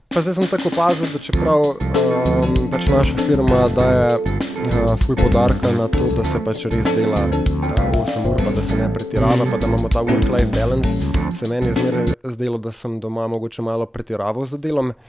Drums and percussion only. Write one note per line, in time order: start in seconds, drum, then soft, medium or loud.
0.11 snare medium
0.42 snare medium
0.58 snare medium
0.72 snare medium
0.89 snare medium
1.03 snare medium
1.33 kick loud
1.33 closed hi-hat medium
1.64 closed hi-hat medium
1.80 closed hi-hat medium
1.95 snare loud
2.26 closed hi-hat medium
2.42 closed hi-hat medium
2.56 kick medium
2.56 closed hi-hat medium
2.73 closed hi-hat soft
2.87 kick medium
2.87 closed hi-hat medium
3.03 kick loud
3.03 snare soft
3.03 closed hi-hat medium
3.18 snare loud
3.35 closed hi-hat soft
3.48 kick medium
3.48 open hi-hat medium
3.65 snare soft
3.65 closed hi-hat medium
3.78 closed hi-hat medium
3.95 closed hi-hat soft
4.09 closed hi-hat medium
4.26 closed hi-hat medium
4.41 snare loud
4.71 closed hi-hat medium
4.88 closed hi-hat medium
5.01 kick medium
5.01 closed hi-hat medium
5.18 closed hi-hat soft
5.32 kick medium
5.32 closed hi-hat medium
5.48 kick loud
5.48 snare soft
5.48 closed hi-hat medium
5.63 snare loud
5.93 kick loud
5.93 snare soft
5.93 open hi-hat medium
6.10 closed hi-hat soft
6.24 closed hi-hat medium
6.55 closed hi-hat medium
6.71 closed hi-hat medium
6.85 snare loud
7.02 closed hi-hat soft
7.16 closed hi-hat medium
7.32 closed hi-hat medium
7.46 kick medium
7.46 closed hi-hat medium
7.64 closed hi-hat soft
7.77 kick medium
7.77 closed hi-hat medium
7.94 kick loud
7.94 snare soft
7.94 closed hi-hat medium
8.08 snare loud
8.25 closed hi-hat soft
8.38 kick loud
8.38 open hi-hat medium
8.55 snare soft
8.55 closed hi-hat soft
8.69 closed hi-hat medium
8.99 closed hi-hat medium
9.16 closed hi-hat medium
9.30 snare loud
9.47 closed hi-hat soft
9.61 closed hi-hat medium
9.78 closed hi-hat medium
9.91 kick medium
9.91 closed hi-hat medium
10.09 closed hi-hat soft
10.22 kick medium
10.22 closed hi-hat medium
10.39 kick loud
10.39 snare soft
10.39 closed hi-hat medium
10.53 snare loud
10.70 closed hi-hat soft
10.83 kick medium
10.83 open hi-hat medium
11.01 snare soft
11.01 closed hi-hat soft
11.14 kick loud
11.14 closed hi-hat medium
11.31 closed hi-hat soft
11.45 closed hi-hat medium
11.62 closed hi-hat medium
11.76 snare loud
12.07 closed hi-hat medium